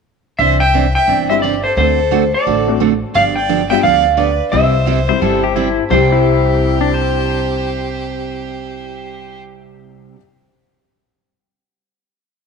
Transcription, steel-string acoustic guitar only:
0.39 C3 E3 C4 D4
0.74 C3 E3 C4 D4
1.08 C3 E3 C4 D4
1.43 C3 E3 C4 D4
1.77 D3 A3 C4 F#4 A4
2.11 D3 A3 C4 F#4 A4
2.46 D3 A3 C4 F#4 A4
2.80 D3 A3 C4 F#4 A4
3.15 D3 F3 B3 D4 G4
3.49 D3 F3 B3 D4 G4
3.83 D3 F3 B3 D4 G4
4.17 D3 F3 B3 D4 G4
4.52 C3 G3 C4 E4 G4
4.86 C3 G3 C4 E4 G4
5.21 C3 G3 C4 E4 G4
5.56 C3 G3 C4 E4 G4
5.90 C3 G3 C4 E4 G4

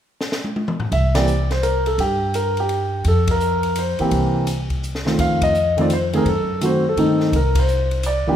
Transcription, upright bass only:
0.92 C2
1.98 G2
3.05 F2
4.00 muted upright bass stroke
4.11 C2
5.19 F2
6.25 F#2
6.97 G2
7.32 C2
8.27 muted upright bass stroke

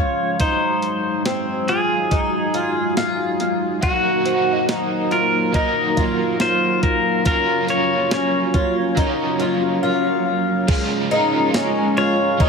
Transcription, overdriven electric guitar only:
3.81 F#3 A#3 D#4 F#4
4.25 A#3 D#4 F#4
5.52 F#3 A#3
5.58 D#4 F#4
7.25 F#3 A#3 C#4 F4
7.68 A#3 C#4 F4
8.95 F#3 A#3
9.00 C#4 F4
10.68 C#3 F3 G#3 F4 A#4
11.10 G#3 F4 A#4
12.38 F3 G#3
12.42 F4 A#4

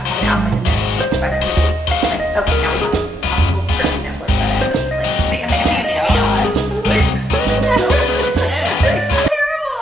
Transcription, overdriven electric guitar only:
0.06 G#3 D#4 F#4 C5
0.65 G#3 D#4 F#4 C5
1.42 G#3 D#4 F#4 C5
1.87 G#3 D#4 F#4 C5
2.47 C#3 G#3 B3 F4
3.23 C#3 G#3 B3 F4
3.69 C#3 G#3 B3 F4
4.28 G#2 F#3 C4 D#4
5.04 G#2 F#3 C4 D#4
5.49 G#2 F#3 C4 D#4
6.09 G#2 F#3 C4 D#4
6.85 G#2 F#3 C4 D#4
7.30 G#2 F#3 C4 D#4
7.90 C#3 G#3 B3 F4
8.66 C#3 G#3 B3 F4
9.10 C#3 G#3 B3 F4

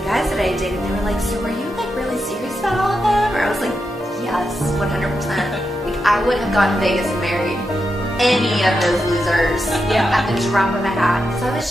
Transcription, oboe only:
Already playing: G4
0.77 A#4
2.09 C5
2.73 A#4
3.38 A#4
4.01 C5
4.63 A#4
5.22 A#4
5.83 G#4
6.42 G4
6.75 A#4
7.07 C5
7.69 A#4
8.00 A#4
8.32 G#4
8.99 C5
9.64 A#4
9.98 G#4
10.29 G4
10.97 A#4

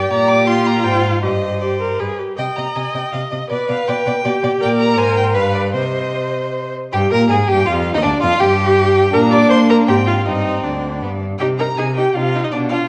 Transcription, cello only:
Already playing: G2
0.11 A#2
0.85 G#2
1.23 G2
2.00 G2
2.38 C3
2.57 C3
2.76 C3
2.94 C3
3.13 C3
3.32 C3
3.50 B2
3.68 B2
3.87 B2
4.06 B2
4.25 B2
4.43 B2
4.61 A#2
4.97 G#2
5.35 G2
5.74 C3
6.93 G2
7.12 A#2
7.31 G#2
7.50 G2
7.68 F2
7.96 D#2
8.05 D2
8.23 F2
8.41 G2
9.14 A#2
9.51 A#3
9.88 G#2
10.26 G2
10.64 D2
11.02 G2
11.40 C3
11.78 C3
12.15 C3
12.52 B2

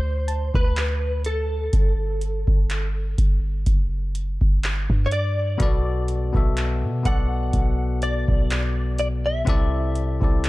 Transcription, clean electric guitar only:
Already playing: C5
0.55 B4
1.26 A4
5.06 C#5
5.12 D5
7.06 F#5
8.03 D5
8.99 D5
9.26 E5

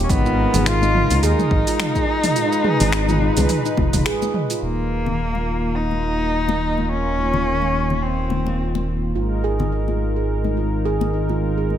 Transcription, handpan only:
0.10 D#4
0.26 F4
0.54 G#4
0.82 D#4
0.95 F4
1.23 G#4
1.51 D#4
1.67 F4
1.95 G#4
2.24 D#4
2.36 F4
2.65 G#4
2.93 D#4
3.09 F4
3.37 G#4
3.65 D#4
3.78 F4
4.06 G#4
4.34 D#4
4.51 F4
9.15 F4
9.44 G#4
9.72 D#4
9.88 F4
10.16 G#4
10.45 D#4
10.57 F4
10.85 G#4
11.14 D#4
11.30 F4
11.58 G#4

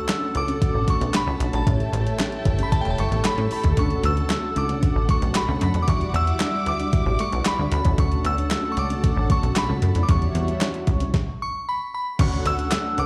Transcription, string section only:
Already playing: A4 F#5 A5
1.66 A4 E5 G5
3.77 F#5
5.88 G3 E5 D6
7.72 A4 F#5 A5
10.09 G3 E5 F#5
12.19 D3 A3 F#5

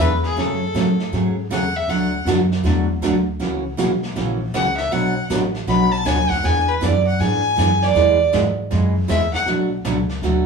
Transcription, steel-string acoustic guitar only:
0.00 E3 B3 D4 G#4
0.37 C#3 F#3 A3 C#4 G#4
0.74 C#3 F#3 A3 C#4 G#4
1.12 C#3 F#3 A3 C#4 G#4
1.50 C#3 F#3 A3 C#4 G#4
1.89 D3 F#3 A3 D4 F#4
2.26 D3 F#3 A3 D4 F#4
2.63 D3 F#3 A3 D4 F#4
3.02 D3 F#3 A3 D4 F#4
3.39 C#3 E3 A#3 C#4 F#4
3.77 C#3 E3 A#3 C#4 F#4
4.16 C#3 E3 A#3 C#4 F#4
4.54 C#3 E3 A#3 C#4 F#4
4.91 B2 F#3 B3 D4 F#4 C#5
5.30 B2 F#3 B3 D4 F#4 C#5
5.67 B2 F#3 B3 D4 F#4 C#5
6.05 B2 F#3 B3 D4 F#4 C#5
6.43 E3 B3 D4 G#4
6.81 E3 B3 D4 G#4
7.20 E3 B3 D4 G#4
7.56 E3 B3 D4 G#4
7.95 E3 G#3 B3 E4 G#4
8.33 E3 G#3 B3 E4 G#4
8.71 E3 G#3 B3 E4 G#4
9.08 E3 G#3 B3 E4 G#4
9.47 B2 F#3 A3 D4 F#4
9.85 B2 F#3 A3 D4 F#4
10.23 B2 F#3 A3 D4 F#4

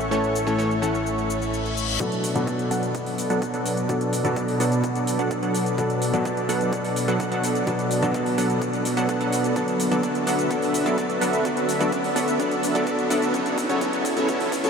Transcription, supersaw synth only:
0.11 E3 A3 C#4 A4 C#5
0.47 E3 A3 C#4 A4 C#5
0.58 E3 A3 C#4 A4 C#5
0.82 E3 A3 C#4 A4 F#5
2.00 F#3 B3 D4 A4 D5
2.36 F#3 B3 D4 A4 D5
2.47 F#3 B3 D4 A4 D5
2.71 F#3 B3 D4 A4 F#5
3.30 F#3 B3 D4 A4 F#5
3.42 F#3 B3 D4 A4 F#5
3.54 F#3 B3 D4 A4 F#5
3.89 F#3 B3 D4 A4 D5
4.25 F#3 B3 D4 A4 D5
4.36 F#3 B3 D4 A4 D5
4.60 F#3 B3 D4 A4 F#5
5.19 F#3 B3 D4 A4 F#5
5.31 F#3 B3 D4 A4 F#5
5.43 F#3 B3 D4 A4 F#5
5.78 F#3 B3 D4 A4 D5
6.14 F#3 B3 D4 A4 D5
6.25 F#3 B3 D4 A4 D5
6.49 F#3 B3 D4 A4 F#5
7.08 F#3 B3 D4 A4 F#5
7.20 F#3 B3 D4 A4 F#5
7.32 F#3 B3 D4 A4 F#5
7.67 F#3 B3 D4 A4 D5
8.03 F#3 B3 D4 A4 D5
8.14 F#3 B3 D4 A4 D5
8.38 F#3 B3 D4 A4 F#5
8.97 F#3 B3 D4 A4 F#5
9.09 F#3 B3 D4 A4 F#5
9.21 F#3 B3 D4 A4 F#5
9.56 F#3 B3 D4 A4 D5
9.92 F#3 B3 D4 A4 D5
10.03 F#3 B3 D4 A4 D5
10.27 F#3 B3 D4 A4 F#5
10.51 F#3 B3 D4 A4 D5
10.86 F#3 B3 D4 A4 D5
10.98 F#3 B3 D4 A4 D5
11.21 F#3 B3 D4 A4 F#5
11.45 F#3 B3 D4 A4 D5
11.81 F#3 B3 D4 A4 D5
11.92 F#3 B3 D4 A4 D5
12.16 F#3 B3 D4 A4 F#5
12.40 F#3 B3 D4 A4 D5
12.75 F#3 B3 D4 A4 D5
12.87 F#3 B3 D4 A4 D5
13.10 F#3 B3 D4 A4 F#5
13.34 F#3 B3 C#4 A4 C#5
13.69 F#3 B3 C#4 A4 C#5
13.81 F#3 B3 C#4 A4 C#5
14.17 F#3 B3 C#4 A4 C#5
14.29 F#3 B3 C#4 A4 C#5
14.64 F#3 B3 C#4 A4 C#5

